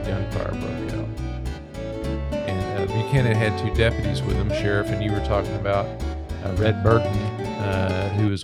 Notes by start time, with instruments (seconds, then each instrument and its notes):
0.02 upright bass A1, steel-string acoustic guitar E3 G3 C#4 E4 A4
0.31 upright bass G1, steel-string acoustic guitar E3 G3 C#4 E4 A4
0.53 steel-string acoustic guitar B3
0.59 upright bass E1, steel-string acoustic guitar E3 G3 C#4 E4 A4
0.77 steel-string acoustic guitar C#4 E4 A4
0.88 upright bass A1, steel-string acoustic guitar E3 G3 C#4 E4 A4
1.16 upright bass B1, steel-string acoustic guitar E3 B3 D4 G4
1.45 upright bass D2, steel-string acoustic guitar E3 B3 D4 G4
1.74 upright bass A1, steel-string acoustic guitar E3 G3 C#4 E4 A4
1.92 steel-string acoustic guitar C#4 E4 A4
2.02 upright bass C#2, steel-string acoustic guitar E3 G3 A3 C#4 E4 A4
2.30 upright bass D2, steel-string acoustic guitar D3 A3 C4 D4 F#4 A4
2.48 steel-string acoustic guitar F#4
2.60 upright bass F#2, steel-string acoustic guitar D3 A3 C4 F#4 A4
2.78 steel-string acoustic guitar G4
2.87 upright bass A2, steel-string acoustic guitar D3 A3 C4 F#4 A4
3.03 steel-string acoustic guitar C4 F#4 A4
3.16 upright bass G2, steel-string acoustic guitar D3 A3 C4 F#4 A4
3.34 steel-string acoustic guitar F#4
3.43 upright bass F#2, steel-string acoustic guitar D3 A3 C4 F#4 A4
3.72 upright bass D2, steel-string acoustic guitar D3 A3 C4 F#4 A4
3.91 steel-string acoustic guitar E4
4.01 upright bass C2, steel-string acoustic guitar D3 A3 C4 D4 F#4 A4
4.19 steel-string acoustic guitar C4 E4 F#4 A4
4.29 upright bass B1, steel-string acoustic guitar D3 A3 C4 F#4 A4
4.34 steel-string acoustic guitar F#4
4.49 steel-string acoustic guitar E4
4.58 upright bass A1, steel-string acoustic guitar E3 G3 C#4 E4 A4
4.86 upright bass B1, steel-string acoustic guitar E3 G3 C#4 E4 A4
5.09 steel-string acoustic guitar G4
5.15 upright bass C#2, steel-string acoustic guitar E3 G3 C#4 E4 A4
5.33 steel-string acoustic guitar C#4 E4 A4
5.42 upright bass A1, steel-string acoustic guitar E3 G3 C#4 E4 A4
5.72 upright bass A#1, steel-string acoustic guitar C#3 E3 A#3 C#4 F#4
6.00 upright bass D2, steel-string acoustic guitar C#3 E3 A#3 C#4 F#4
6.29 upright bass E2, steel-string acoustic guitar C#3 E3 A#3 C#4 F#4
6.46 steel-string acoustic guitar A#3 C#4 F#4
6.56 upright bass G2, steel-string acoustic guitar C#3 E3 A#3 C#4 F#4
6.62 steel-string acoustic guitar A#3
6.86 upright bass F#2, steel-string acoustic guitar B2 F#3 A3 D4 F#4
6.91 steel-string acoustic guitar D4
7.05 steel-string acoustic guitar F#4
7.13 upright bass A2, steel-string acoustic guitar B2 F#3 A3 D4 F#4
7.39 steel-string acoustic guitar G4
7.44 upright bass D2, steel-string acoustic guitar B2 F#3 A3 D4 F#4 A4
7.60 steel-string acoustic guitar A3 D4 F#4
7.72 upright bass F#2, steel-string acoustic guitar B2 F#3 A3 D4 F#4
7.89 steel-string acoustic guitar G#4
8.00 upright bass E2, steel-string acoustic guitar E3 B3 D4 G#4
8.18 steel-string acoustic guitar F#4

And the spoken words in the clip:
gunfire broke out. And uh, Buchanan had two deputies with him, sheriff, and you were talking about Red Burton, uh, who was